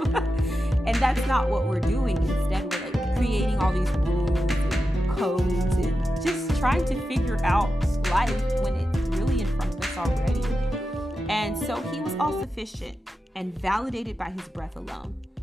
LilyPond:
<<
  \new Staff \with { instrumentName = "Nylon-string guitar" } { \time 4/4 \key d \mixolydian \tempo 4 = 135 <e e'>4 <d' d''>4. <c' c''>4. | <e e'>4 <d' d''>4. <c' c''>8 <b b'>8 <c' c''>8 | <d' d''>4 <e e'>4 <d' d''>8 <e e'>8 <fis fis'>8 <g g'>8 | <fis fis'>4 <e e'>4. <d' d''>8 <c' c''>8 <d' d''>8 |
<e e'>4 <d' d''>4. <c' c''>4. | <e e'>4 <d' d''>4. <c' c''>8 <b b'>8 <c' c''>8 | <d' d''>4 <e e'>4 <d' d''>8 <e e'>8 <fis fis'>8 <g g'>8 | }
  \new Staff \with { instrumentName = "808-style bass" } { \clef bass \time 4/4 \key d \mixolydian a,,8. a,,8. a,,2 a,8 | g,,8. g,,4 r8. b,,8 g,,4 | g,,8. g,,8. g,,4 g,,4 r8 | e,,8. e,,4 r8. e,,8 e,,8 r8 |
e,,8. e,,8. e,,2 e,8 | d,,8. d,,4 r8. fis,,8 d,,4 | r1 | }
  \new DrumStaff \with { instrumentName = "Drums" } \drummode { \time 4/4 bd8. bd16 r8 bd8 hc8 hc8 r4 | bd8. bd16 r4 hc8 bd8 bd4 | bd8. bd16 r8 bd8 hc8 <hc bd>8 r4 | <hh bd>16 hh16 hh16 <hh bd>16 hh8 hh16 hh16 <hc hh>16 hh16 <hh bd>16 hh16 \tuplet 3/2 { <hh bd>16 hh16 hh16 r16 r16 r16 } |
<hh bd>16 hh16 hh16 <hh bd>16 hh8 <hho bd>16 hh16 <hc hh>16 hh16 <hc hh>16 hh16 \tuplet 3/2 { hh16 hh16 hh16 r16 r16 r16 } | <hh bd>16 hh16 hh16 <hh bd>16 hh8 hh16 hh16 <hc hh>16 hh16 <hh bd>16 hh16 \tuplet 3/2 { <hh bd>16 hh16 hh16 r16 r16 r16 } | r4 r4 r4 r4 | }
>>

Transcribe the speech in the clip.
and that's not what we're doing. Instead, we're like creating all these rules and codes and just trying to figure out life when it's really in front of us already. And so he was all sufficient and validated by his breath alone,